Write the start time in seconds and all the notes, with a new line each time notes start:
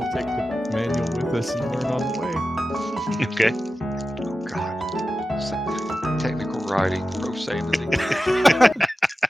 0.01 F#5
0.13 B1 E5
0.28 F#5
0.39 E5
0.49 A3 B3 C#4 D4 D5
0.73 C#5
0.87 E2 G#3 D5
1.12 F#4
1.22 F#3 G#3 C#4 D4 E4
1.26 B4
1.48 D5
1.60 A1 C#3 C#5
1.84 E5
1.97 G#3 A3 C#4
2.01 G#5
2.23 B5
2.33 E1 C#6
2.57 D#6
2.69 G#3 A3 C#4
2.74 C#6
2.96 B5
3.07 G#2
3.43 F#3 G#3 B3
3.80 C#2
4.18 F3 A3 B3 C#4
4.54 F#2 G#5
4.59 A5
4.81 B5
4.93 F#3 G#3 A3 E4 A5
5.08 G#5
5.19 F#5
5.29 C#2 E5
5.53 G#5
5.66 F#3 G#3 A3 E4 C#6
5.90 E6
6.02 B1 D#3 D#6
6.40 A3 B3 D#4
6.77 F#1 F#2
7.14 A3 B3 D#4
7.50 E2 G#3
7.87 F#3 G#3 C#4 E4
8.26 B1 F#4
8.51 E4
8.62 F#3 G#3 C#4 D#4 E4